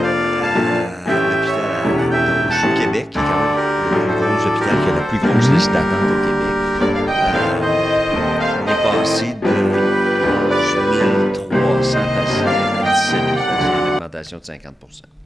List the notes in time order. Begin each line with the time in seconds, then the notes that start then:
Already playing: F1 F2 F3 A#3 D4 A4
0.02 D5 F5
0.42 F5 A5
0.55 A#1 A#2 F3 A#3 D4 A4
1.05 A1 A2 E3 A3 C#4 G4 E5 G5
1.46 C#5 E5
1.83 E1 E2 E3 A3 C#4 G4
1.98 D5 F#5
2.10 E5 G5
2.50 F#5 A5
2.62 A1 A2 E3 A3 C#4 G4
3.15 D2 D3 D4 A4 D5
3.55 G4 A#4
3.91 A1 A2 F#3 A3 D4 A4
4.08 A4 C5
4.20 A4 D5
4.60 G4 A#4
4.71 D2 D3 F#3 A3 D4 A4
4.98 A4 C5
5.21 G1 G2 G3 A#3 D4 G4 A#4
5.25 A#4
5.99 D2 D3 G3 A#3 D4
6.03 A#4
6.80 G1 G2 G3 A#3 D4 A4 A#4 D5
6.95 D5 F5
7.07 D#5 G5
7.14 F#1
7.21 G1
7.27 G#1
7.32 A1 A2 D#3 A3 C4 A4 C5 F5
7.60 C5 D#5
8.11 D#1 D#2 D#3 A3 C4
8.15 A4
8.40 C5 F5
8.66 C5 D#5
8.92 A1 A2 D#3 A3 C4 A4
9.42 G1 G2 F3 B3 D4 G4 B4
9.71 G4 B4
10.21 D2 D3 F3 B3 D4
10.25 G4
10.50 B4 D5
10.76 G4 B4
11.00 G1 G2 F3 B3 D4 G4
11.50 C2 C3 D#3 A#3 C4 G4 C5
11.92 C5 D#5
12.28 G1 G2 D#3 A#3 C4
12.32 G4
12.45 D5 F5
12.84 D#5 G5
13.08 C2 C3 D#3 A#3 C4 G4
13.36 D5 F#5
13.41 B1
13.48 C2
13.54 C#2
13.58 D2 D3 F#3 A3 F#4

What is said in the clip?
à l'hôpital au CHU de Québec, qui est quand même le plus gros hôpital, qui a la plus grosse mm-hmm. liste d'attente au Québec, on est passé de 11 300 patients à 17 000 patients, une augmentation de 50